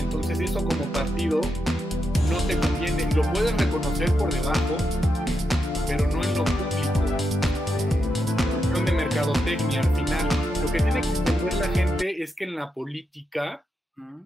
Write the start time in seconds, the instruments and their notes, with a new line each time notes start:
Already playing: analog synth pad E3 G3 G4 B4, analog polysynth G3 B3 E4 B4
0.11 analog synth bass E1, closed hi-hat
0.23 analog synth bass E2, analog polysynth G3 B3 E4 B4, closed hi-hat
0.35 closed hi-hat
0.47 analog synth bass E1, closed hi-hat
0.59 analog synth bass E1, analog polysynth G3 B3 E4 B4, closed hi-hat
0.71 analog synth bass E2, snare, clap, closed hi-hat
0.83 closed hi-hat
0.95 analog synth bass E1, analog polysynth G3 B3 E4 B4, clap, closed hi-hat
1.07 analog synth bass E1, closed hi-hat
1.19 analog synth bass E2, analog polysynth G3 B3 E4 D5, closed hi-hat
1.31 closed hi-hat
1.43 analog synth bass E1, snare, closed hi-hat
1.55 analog synth bass E1, closed hi-hat
1.67 analog synth bass E2, analog polysynth G3 B3 E4 B4, snare, clap, closed hi-hat
1.79 analog polysynth G3 B3 E4 B4, closed hi-hat
1.91 analog synth bass E1, closed hi-hat
2.03 analog synth bass E1, analog polysynth G3 B3 E4 D5, closed hi-hat
2.15 analog synth bass D2, analog synth pad D3 F3 A3 F4, analog polysynth D4 F4 A4 F5, kick, closed hi-hat, crash, impact, cabasa
2.27 closed hi-hat, cabasa
2.39 analog synth bass D1, open hi-hat
2.51 analog synth bass D1, analog polysynth D4 F4 A4 F5, closed hi-hat, cabasa
2.63 analog synth bass D2, kick, snare, clap, closed hi-hat, cabasa
2.75 closed hi-hat, cabasa
2.87 analog synth bass D1, analog polysynth D4 F4 A4 F5, open hi-hat
2.99 analog synth bass D1, closed hi-hat, cabasa
3.11 analog synth bass D2, analog polysynth D4 F4 A4 G5, kick, closed hi-hat, cabasa
3.23 closed hi-hat, cabasa
3.35 analog synth bass D1, open hi-hat
3.47 analog synth bass D1, closed hi-hat, cabasa
3.59 analog synth bass D2, analog polysynth D4 F4 A4 F5, kick, snare, clap, closed hi-hat, cabasa
3.71 analog polysynth D4 F4 A4 F5, closed hi-hat, cabasa
3.83 analog synth bass D1, open hi-hat
3.95 analog synth bass D1, analog polysynth D4 F4 A4 G5, closed hi-hat, cabasa
4.07 analog synth bass D2, analog polysynth D4 F4 A4 F5, kick, closed hi-hat, cabasa
4.19 closed hi-hat, cabasa
4.31 analog synth bass D1, open hi-hat
4.43 analog synth bass D1, analog polysynth D4 F4 A4 F5, closed hi-hat, cabasa
4.55 analog synth bass D2, kick, snare, clap, closed hi-hat, cabasa
4.67 closed hi-hat, cabasa
4.79 analog synth bass D1, analog polysynth D4 F4 A4 F5, kick, open hi-hat
4.91 analog synth bass D1, closed hi-hat, cabasa
5.03 analog synth bass D2, analog polysynth D4 F4 A4 G5, kick, closed hi-hat, cabasa
5.15 closed hi-hat, cabasa
5.27 analog synth bass D1, snare, open hi-hat
5.39 analog synth bass D1, closed hi-hat, cabasa
5.51 analog synth bass D2, analog polysynth D4 F4 A4 F5, kick, snare, clap, closed hi-hat, cabasa
5.63 analog polysynth D4 F4 A4 F5, closed hi-hat, cabasa
5.75 analog synth bass D1, open hi-hat
5.87 analog synth bass D1, analog polysynth D4 F4 A4 G5, closed hi-hat, cabasa
5.99 analog synth bass G1, analog synth pad D3 G3 B3 G4, analog polysynth B3 D4 G4 D5, kick, closed hi-hat, cabasa
6.11 closed hi-hat, cabasa
6.23 analog synth bass G2, open hi-hat
6.35 analog synth bass G2, analog polysynth B3 D4 G4 D5, closed hi-hat, cabasa
6.47 analog synth bass G1, kick, snare, clap, closed hi-hat, cabasa
6.59 closed hi-hat, cabasa
6.71 analog synth bass G2, analog polysynth B3 D4 G4 D5, open hi-hat
6.83 analog synth bass G2, closed hi-hat, cabasa
6.95 analog synth bass G1, analog polysynth B3 D4 G4 E5, kick, closed hi-hat, cabasa
7.07 closed hi-hat, cabasa
7.19 analog synth bass G2, open hi-hat
7.31 analog synth bass G2, closed hi-hat, cabasa
7.43 analog synth bass G1, analog polysynth B3 D4 G4 D5, kick, snare, clap, closed hi-hat, cabasa
7.55 analog polysynth B3 D4 G4 D5, closed hi-hat, cabasa
7.67 analog synth bass G2, open hi-hat
7.79 analog synth bass G2, analog polysynth B3 D4 G4, closed hi-hat, cabasa
7.91 analog synth bass A1, analog synth pad E3 C4 A4 B4, analog polysynth A3 C4 E4 B4, kick, closed hi-hat, cabasa
8.03 closed hi-hat, cabasa
8.15 analog synth bass A2, open hi-hat
8.27 analog synth bass A2, analog polysynth A3 C4 E4 B4, closed hi-hat, cabasa
8.39 analog synth bass A1, kick, snare, clap, closed hi-hat, cabasa
8.51 closed hi-hat, cabasa
8.63 analog synth bass A2, analog polysynth A3 C4 E4 B4, kick, open hi-hat
8.75 analog synth bass A2, closed hi-hat, cabasa
8.87 analog synth bass A1, analog polysynth A3 C4 E4 C5, kick, closed hi-hat, cabasa
8.99 closed hi-hat, cabasa
9.11 analog synth bass A2, snare, open hi-hat
9.23 analog synth bass A2, closed hi-hat, cabasa
9.35 analog synth bass A1, analog polysynth A3 C4 E4 C5, kick, snare, clap, closed hi-hat, cabasa
9.47 closed hi-hat, cabasa
9.59 analog synth bass A2, analog polysynth A3 C4 E4 C5, open hi-hat
9.71 analog synth bass A2, closed hi-hat, cabasa
9.83 analog synth bass D2, analog synth pad F3 A3 D4, analog polysynth D4 F4 A4 F5, kick, closed hi-hat, cabasa
9.95 closed hi-hat, cabasa
10.07 analog synth bass D1, open hi-hat
10.19 analog synth bass D1, analog polysynth D4 F4 A4 F5, closed hi-hat, cabasa
10.31 analog synth bass D2, kick, snare, clap, closed hi-hat, cabasa
10.43 closed hi-hat, cabasa
10.55 analog synth bass D1, analog polysynth D4 F4 A4 F5, open hi-hat
10.67 analog synth bass D1, closed hi-hat, cabasa
10.79 analog synth bass D2, analog polysynth D4 F4 A4 G5, kick, closed hi-hat, cabasa
10.91 closed hi-hat, cabasa
11.03 analog synth bass D1, open hi-hat
11.15 analog synth bass D1, closed hi-hat, cabasa
11.27 analog synth bass D2, analog polysynth D4 F4 A4 F5, kick, snare, clap, closed hi-hat, cabasa
11.39 analog polysynth D4 F4 A4 F5, closed hi-hat, cabasa
11.51 analog synth bass D1, open hi-hat
11.63 analog synth bass D1, analog polysynth D4 F4 A4 G5, closed hi-hat, cabasa
11.75 analog synth bass D2, analog polysynth D4 F4 A4 F5, kick, closed hi-hat, cabasa
11.87 closed hi-hat, cabasa
11.99 analog synth bass D1, open hi-hat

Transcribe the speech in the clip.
Entonces, eso como partido no te conviene. Lo puedes reconocer por debajo, pero no en lo público. Ok. Es cuestión de mercadotecnia al final. Lo que tiene que entender la gente es que en la política